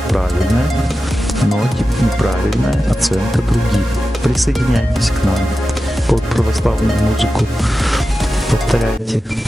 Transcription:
0.09 808-style bass C#2, supersaw synth C#4 G#4 C5 D#5 F5, kick, closed hi-hat
0.30 closed hi-hat
0.40 supersaw synth C#4 G#4 C5 D#5 F5, synth pluck D#5
0.50 closed hi-hat
0.70 supersaw synth C#4 G#4 C5 D#5 F5, synth pluck F5, closed hi-hat
0.91 snare, closed hi-hat, swell
1.11 kick, closed hi-hat
1.31 closed hi-hat, high tom
1.42 high tom
1.51 synth pluck F5, closed hi-hat
1.62 synth pluck G#5, mid tom
1.70 808-style bass A#1, grand piano A#3 C#4 F4 G#4 C5, supersaw synth A#3 A#4 C5 C#5 G#5, kick, closed hi-hat
1.92 closed hi-hat
2.03 supersaw synth A#3 A#4 C5 C#5 F5
2.12 synth pluck F5, closed hi-hat
2.31 grand piano A#3 C#4 F4 G#4, supersaw synth A#3 A#4 C5 C#5 G#5, closed hi-hat
2.35 grand piano C6
2.53 snare, closed hi-hat
2.63 synth pluck D#5
2.73 synth pluck C#5, kick, closed hi-hat
2.84 synth pluck C#5
2.93 closed hi-hat
3.13 closed hi-hat
3.32 808-style bass A#1, grand piano A#3 C#4 F4 G#4 C5, supersaw synth A#3 A#4 C5 C#5 G#5, kick, closed hi-hat
3.54 closed hi-hat
3.65 supersaw synth A#3 A#4 C5 C#5 F5
3.74 synth pluck C#5, closed hi-hat
3.93 grand piano A#3 C#4 F4 G#4 C6, supersaw synth A#3 A#4 C5 C#5 G#5, closed hi-hat
4.15 snare, closed hi-hat
4.35 kick, closed hi-hat
4.55 synth pluck A#4, kick, closed hi-hat
4.76 808-style bass C#2, synth pluck D#5, kick, closed hi-hat
4.94 grand piano C#4 D#4 F4 G#4 C5, supersaw synth C#4 G#4 C5 D#5 F5, kick, closed hi-hat
5.16 closed hi-hat
5.27 supersaw synth C#4 G#4 C5 D#5 F5
5.36 synth pluck F5, closed hi-hat
5.55 grand piano C#4 D#4 F4 G#4, supersaw synth C#4 G#4 C5 D#5 F5, closed hi-hat
5.59 grand piano C5
5.77 snare, closed hi-hat
5.88 synth pluck D#5
5.97 synth pluck C#5, kick, closed hi-hat
6.18 closed hi-hat
6.38 808-style bass C#2, closed hi-hat
6.56 grand piano C#4 D#4 F4 G#4 C5, supersaw synth C#4 G#4 C5 D#5 F5, kick, closed hi-hat
6.78 closed hi-hat
6.89 supersaw synth C#4 G#4 C5 D#5 F5, synth pluck D#5
6.99 closed hi-hat
7.17 grand piano C#4 D#4 F4 G#4 C5, supersaw synth C#4 G#4 C5 D#5 F5, synth pluck F5, closed hi-hat
7.39 snare, closed hi-hat
7.59 supersaw synth C#4 G#4 C5 D#5 A#5, kick, closed hi-hat
7.80 kick, closed hi-hat
8.00 808-style bass F#1, synth pluck F5, kick, closed hi-hat
8.11 synth pluck G#5
8.18 grand piano C#4 D#4 F#4 G#4 A#4, supersaw synth F#4 C#5 D#5 G#5 A#5, kick, closed hi-hat
8.41 closed hi-hat
8.51 supersaw synth F#4 C#5 D#5 G#5 A#5
8.61 synth pluck F5, closed hi-hat
8.79 grand piano C#4 D#4 F#4 G#4, supersaw synth F#4 C#5 D#5 G#5 A#5, closed hi-hat
8.83 grand piano A#4

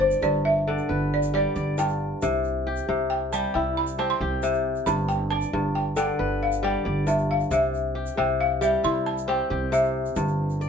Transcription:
Already playing: upright bass G1, kora G2 C4 G4
0.00 balafon C5, kora D5
0.11 shaker
0.22 upright bass G1, kora G2, balafon D5, shaker
0.45 balafon E5
0.67 kora D3 D5
0.78 shaker
0.89 upright bass G1, kora B4
1.14 balafon D5
1.23 shaker
1.34 kora G3 D5, balafon D5
1.55 upright bass G1, kora D5, shaker
1.78 kora G2, balafon G5, shaker
1.89 shaker
2.22 upright bass C2, kora C3, shaker
2.44 shaker
2.67 kora G4
2.76 shaker
2.89 upright bass C2, kora C3
3.10 balafon G5
3.33 kora G3 G4, balafon A5, shaker
3.54 upright bass C2, kora E4, balafon G5
3.77 balafon B5
3.87 shaker
3.98 kora C4 G4, balafon A5
4.10 balafon C6
4.21 upright bass C2, kora G4
4.43 kora C3, shaker
4.54 shaker
4.75 shaker
4.86 upright bass G1, kora G2, balafon B5, shaker
5.09 balafon G5, shaker
5.30 kora D5, balafon A5
5.42 shaker
5.53 upright bass G1, kora G2
5.75 balafon G5
5.96 kora D3 D5, balafon G5, shaker
6.19 upright bass G1, kora B4
6.43 balafon F5
6.52 shaker
6.63 kora G3 D5, balafon G5
6.85 upright bass G1, kora D5
7.07 kora G2, balafon E5, shaker
7.18 shaker
7.31 balafon F5
7.40 shaker
7.51 upright bass C2, kora C3, balafon E5, shaker
7.74 shaker
7.95 kora G4
8.06 shaker
8.17 upright bass C2, kora C3, balafon G5
8.41 balafon F5
8.61 kora G3 G4, balafon E5, shaker
8.84 upright bass C2, kora E4, balafon C6
9.06 balafon A5
9.18 shaker
9.28 kora C4 G4, balafon G5
9.50 upright bass C2, kora G4
9.72 kora C3, balafon E5, shaker
10.05 shaker
10.16 upright bass G1, kora G2, shaker
10.28 shaker
10.50 shaker
10.61 kora D5, shaker

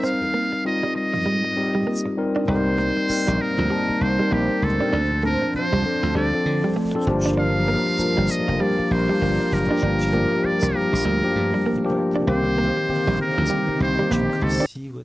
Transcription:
Already playing: tine electric piano G3 C4 D#4 A#4
0.03 clean electric guitar C4, muted trumpet F5
0.34 clean electric guitar A#3
0.52 muted clean electric guitar stroke
0.64 tine electric piano G3 C4 D#4 F4, muted trumpet D#5
0.83 clean electric guitar G3
0.95 muted trumpet D#5, muted clean electric guitar stroke
1.13 clean electric guitar F3
1.26 clean electric guitar G3
1.44 muted clean electric guitar stroke
1.56 tine electric piano G3 C4 D#4 G4
1.75 clean electric guitar G3
1.87 clean electric guitar A#3
2.06 muted clean electric guitar stroke
2.17 tine electric piano G3 C4 D#4 A#4
2.36 clean electric guitar D4
2.48 slap bass C2, tine electric piano G3 C4 D#4 A4, analog synth pad A#3 D#4 C5, clean electric guitar C4, muted trumpet C5
2.55 tine electric piano A#4
2.78 clean electric guitar A#3
2.97 muted clean electric guitar stroke
3.09 tine electric piano G3 C4 D#4 A#4, muted slap bass stroke
3.28 slap bass A#1, clean electric guitar G3
3.40 muted trumpet A#4, muted clean electric guitar stroke
3.58 slap bass D2, clean electric guitar F3
3.70 clean electric guitar G3, tine electric piano G3 C4 D#4 A5
3.89 muted clean electric guitar stroke, muted slap bass stroke
4.01 slap bass C2, muted trumpet C5
4.19 clean electric guitar G3, tine electric piano G3 C4 D#4 A#4
4.31 slap bass A#1, clean electric guitar A#3, muted trumpet G4
4.50 muted clean electric guitar stroke
4.62 slap bass C#2, muted trumpet A4
4.80 tine electric piano G3 C4 D#4 A#4, clean electric guitar D4
4.93 slap bass D2, analog synth pad F3 D4, clean electric guitar D4
5.23 tine electric piano F3 C4 D4 A5, clean electric guitar A3, muted trumpet A#4
5.42 muted clean electric guitar stroke
5.54 muted trumpet C5, muted slap bass stroke
5.72 slap bass C2, clean electric guitar G3
5.84 tine electric piano F3 C4 D4 A4, muted clean electric guitar stroke
6.03 slap bass D2, clean electric guitar F3
6.15 slap bass D2, clean electric guitar G3, muted trumpet D5
6.34 tine electric piano F3 C4 D4 A4, muted clean electric guitar stroke
6.46 slap bass D3
6.64 clean electric guitar G3
6.76 clean electric guitar A3
6.95 tine electric piano F3 C4 D4 A4, muted clean electric guitar stroke
7.07 slap bass G1, tine electric piano F3 A#3 D4 G4, analog synth pad G3 F4 A#4
7.26 clean electric guitar D4
7.37 clean electric guitar D4, muted trumpet F5
7.68 clean electric guitar A#3
7.87 muted clean electric guitar stroke
7.99 tine electric piano F3 A#3 D4 F4, muted slap bass stroke
8.17 slap bass G1, clean electric guitar G3
8.30 muted trumpet D#5, muted clean electric guitar stroke
8.48 slap bass F1, clean electric guitar F3
8.60 tine electric piano F3 A#3 D4 G4, clean electric guitar G3, muted trumpet D5
8.79 muted clean electric guitar stroke, muted slap bass stroke
8.91 slap bass A#1, muted trumpet C5
9.09 tine electric piano F3 A#3 D4 G4, clean electric guitar G3
9.21 slap bass G1, clean electric guitar A#3
9.40 muted clean electric guitar stroke
9.52 slap bass F#1, muted trumpet A#4
9.70 tine electric piano F3 A#3 D4 G4, clean electric guitar D4
9.83 slap bass G1, clean electric guitar D4
10.13 tine electric piano F3 A#3 D4 G4, clean electric guitar A#3
10.32 muted clean electric guitar stroke
10.44 muted trumpet D5, muted slap bass stroke
10.62 slap bass C2, clean electric guitar G3
10.74 tine electric piano F3 A#3 D4 G4, muted trumpet A#4, muted clean electric guitar stroke
10.93 slap bass A#1, clean electric guitar F3
11.05 slap bass D2, clean electric guitar G3
11.24 tine electric piano F3 A3 D4 G4, muted clean electric guitar stroke
11.31 tine electric piano A#3
11.36 slap bass G2
11.54 clean electric guitar G3
11.67 clean electric guitar A#3
11.85 tine electric piano F3 A#3 D4 G4, muted clean electric guitar stroke
12.16 clean electric guitar D4
12.27 slap bass C2, tine electric piano D#3 A#3 C4 G4, analog synth pad A#3 D#4 C5, clean electric guitar C4, muted trumpet C5
12.58 clean electric guitar A#3
12.77 muted clean electric guitar stroke
12.89 tine electric piano D3 A#3 C4 G4, muted slap bass stroke
12.95 tine electric piano D#3
13.07 slap bass A#1, clean electric guitar G3
13.19 muted trumpet A#4, muted clean electric guitar stroke
13.38 slap bass D2, clean electric guitar F3
13.50 tine electric piano D#3 A#3 C4 G4, clean electric guitar G3
13.68 muted slap bass stroke, muted clean electric guitar stroke
13.80 slap bass C2, muted trumpet C5
13.99 tine electric piano D#3 A#3 C4 G4, clean electric guitar G3
14.11 slap bass A#1, clean electric guitar A#3, muted trumpet G4
14.30 muted clean electric guitar stroke
14.42 slap bass C#2, muted trumpet A4
14.60 tine electric piano D#3 A#3 C4 G4, clean electric guitar D4

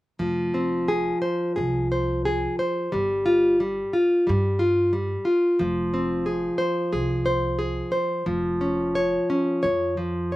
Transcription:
0.19 upright bass F1, nylon-string guitar F3
0.54 nylon-string guitar C4
0.88 nylon-string guitar G#4
1.22 nylon-string guitar C5
1.56 upright bass C2, nylon-string guitar G#4
1.92 nylon-string guitar C5
2.25 nylon-string guitar G#4
2.59 nylon-string guitar C5
2.92 upright bass G1, nylon-string guitar G3
3.26 nylon-string guitar F4
3.60 nylon-string guitar G3
3.93 nylon-string guitar F4
4.27 upright bass G2, nylon-string guitar G3
4.59 nylon-string guitar F4
4.93 nylon-string guitar G3
5.25 nylon-string guitar F4
5.59 upright bass F1, nylon-string guitar F3
5.94 nylon-string guitar C4
6.26 nylon-string guitar G#4
6.58 nylon-string guitar C5
6.93 upright bass C2, nylon-string guitar G#4
7.26 nylon-string guitar C5
7.59 nylon-string guitar G#4
7.92 nylon-string guitar C5
8.26 upright bass F1, nylon-string guitar F3
8.61 nylon-string guitar C#4
8.95 nylon-string guitar C#5
9.30 nylon-string guitar C#4
9.63 upright bass F2, nylon-string guitar C#5
9.97 nylon-string guitar F3
10.32 nylon-string guitar C#5

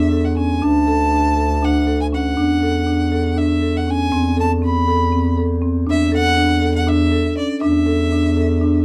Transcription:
Already playing: bass clarinet E2, violin E5
0.12 marimba A4
0.25 violin F#5
0.37 marimba C#4, violin G#5
0.62 bass clarinet D2, marimba D4, violin A5
0.87 marimba A4
1.11 marimba D4
1.37 marimba A4
1.62 marimba D4, violin F#5
1.87 marimba A4
2.01 violin G#5
2.13 marimba C#4, violin F#5
2.37 bass clarinet E2, marimba D4
2.62 marimba A4
2.87 marimba D4
3.12 marimba A4
3.36 marimba D4, violin E5
3.62 marimba A4
3.77 violin F#5
3.87 marimba C#4, violin G#5
4.12 bass clarinet E2, marimba C4
4.37 marimba A4, violin A5
4.62 marimba C4, violin B5
4.88 marimba A4
5.12 marimba C4
5.37 marimba A4
5.62 marimba C4
5.87 bass clarinet E2, marimba D4, violin E5
6.12 marimba A4, violin F#5
6.37 marimba D4
6.62 marimba A4
6.76 violin F#5
6.87 marimba D4, violin E5
7.12 marimba A4
7.37 marimba C#4, violin D5
7.62 bass clarinet E2, marimba D4, violin E5
7.86 marimba A4
8.12 marimba D4
8.37 marimba A4
8.61 marimba D4

